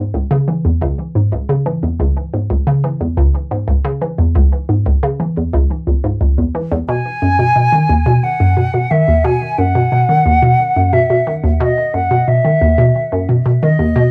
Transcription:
Already playing: G#2
0.14 C#2
0.31 C#3
0.48 E3
0.65 E2
0.82 C#2
1.15 G#2
1.32 C#2
1.49 C#3
1.66 E3
1.83 E2
2.00 C#2
2.34 G#2
2.50 C#2
2.67 C#3
2.84 E3
3.00 E2
3.17 C#2
3.51 G#2
3.68 C#2
3.85 C#3
4.01 E3
4.18 E2
4.36 C#2
4.69 G#2
4.86 C#2
5.03 C#3
5.20 E3
5.37 E2
5.53 C#2
5.87 C#2
6.04 G#2
6.21 C#2
6.38 E2
6.55 E3
6.71 E2
6.88 B2 G#5
7.22 F#2
7.39 B2
7.56 B2
7.72 D#3
7.89 D#2
8.06 B2
8.24 F#5
8.40 F#2
8.57 B2
8.74 B2
8.91 D#3 E5
9.08 D#2
9.24 B2 G#5
9.58 F#2 F#5
9.75 B2
9.92 B2
10.09 D#3
10.26 D#2
10.42 B2
10.76 F#2
10.93 B2 E5
11.10 B2
11.27 D#3
11.44 D#2
11.60 B2 D#5
11.94 F#2 F#5
12.11 B2
12.28 B2 E5
12.45 D#3
12.61 D#2
12.78 B2
13.12 F#2
13.29 B2
13.46 B2
13.62 D#3 D#5
13.79 D#2
13.96 B2

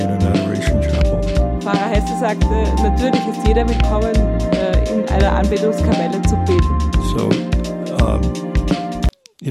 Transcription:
Already playing: D3 F3 C4 D4 E4 A4
0.00 F5
0.18 F2 F3 C4 D4 E4 F#4, closed hi-hat
0.28 G4
0.35 E5, snare
0.55 closed hi-hat
0.66 D2 D5, kick, closed hi-hat
0.89 snare, closed hi-hat
1.01 G1 F3 G3 B3 D4 D#4 F4 G4, kick
1.05 closed hi-hat
1.23 snare, closed hi-hat
1.35 B1 F3 B3 D4 D#4 F5, kick, closed hi-hat
1.40 G4
1.61 closed hi-hat
1.73 G5, snare
1.95 kick, closed hi-hat
2.07 closed hi-hat
2.29 closed hi-hat
2.41 C2 F3 A#3 C4 D4 D#4 G4 A5, kick, closed hi-hat
2.65 closed hi-hat
2.77 G5, closed hi-hat
2.98 F3 A#3 D4 D#4 A#4, closed hi-hat
3.13 snare
3.34 closed hi-hat
3.45 A#1, kick, closed hi-hat
3.68 snare, closed hi-hat
3.80 D#5, kick, closed hi-hat
4.02 closed hi-hat
4.14 A1 F3 A#3 C4 D#4, kick, closed hi-hat
4.18 G4
4.39 D#5, closed hi-hat
4.53 A#1, snare
4.73 A#1, kick, closed hi-hat
4.86 C5, closed hi-hat
5.07 C#2, closed hi-hat
5.19 C2 F3 A#3 D4 D#4 D5, kick, closed hi-hat
5.23 G4
5.44 closed hi-hat
5.56 closed hi-hat
5.77 D#2 F3 A#3 D4 D#4 F4 D#5, closed hi-hat
5.91 G5, snare
6.12 closed hi-hat
6.23 F2, kick, closed hi-hat
6.46 C6, snare, closed hi-hat
6.59 D2, kick, closed hi-hat
6.80 closed hi-hat
6.93 G1 F3 A#3 D4 D#4, kick, closed hi-hat
6.97 G4
7.18 closed hi-hat
7.31 D#4 C5, snare
7.52 F4 D5, kick, closed hi-hat
7.64 G4 D#5, closed hi-hat
7.86 D#4 C5, closed hi-hat
7.98 C2 D#3 F3 A#3 D4 D#4 F4 D5, kick, closed hi-hat
8.02 G4
8.23 closed hi-hat
8.35 closed hi-hat
8.55 G1, kick, closed hi-hat
8.68 F5, snare, closed hi-hat
8.92 G1, closed hi-hat
9.03 G1, kick, closed hi-hat

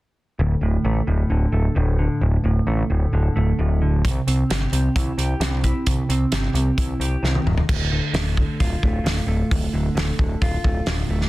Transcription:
0.39 D1 D2
0.61 D1 A2
0.85 A1 A3
1.07 D1 A2
1.30 D1 D3
1.52 D1 A3
1.75 D1 A2
1.99 D3
2.21 D1 D2
2.44 D1 A2
2.67 A1 A3
2.90 D1 A2
3.13 D1 D3
3.36 D1 A3
3.59 D1 A2
3.82 D3
4.05 C2, kick, closed hi-hat
4.27 C2 C4, closed hi-hat
4.50 G1 G4, snare, closed hi-hat
4.72 C2 C4, closed hi-hat
4.96 C2 E4, kick, closed hi-hat
5.17 C2 G4, closed hi-hat
5.40 C2 C4, snare, closed hi-hat
5.64 E4, kick, closed hi-hat
5.86 C2 C3, kick, closed hi-hat
6.09 C2 C4, closed hi-hat
6.32 G1 G4, snare, closed hi-hat
6.54 C2 C4, closed hi-hat
6.77 C2 E4, kick, closed hi-hat
7.00 C2 G4, closed hi-hat
7.23 C2 C4, snare
7.35 high tom
7.45 D1 D2, mid tom
7.58 floor tom
7.69 D1 D2, kick, crash
7.92 D3
8.13 D1 A3, snare, open hi-hat
8.37 D3, kick
8.60 D1 F4, kick, open hi-hat
8.83 D1 A3, kick
9.04 D1 A2, snare, open hi-hat
9.27 D1 A3
9.50 D1 D2, kick, open hi-hat
9.73 D1 D3
9.95 D1 A3, snare, open hi-hat
10.18 D1 D3, kick
10.41 D1 F4, kick, open hi-hat
10.64 D1 A3, kick
10.86 D1 A2, snare, open hi-hat
11.09 D1 A3
11.21 snare

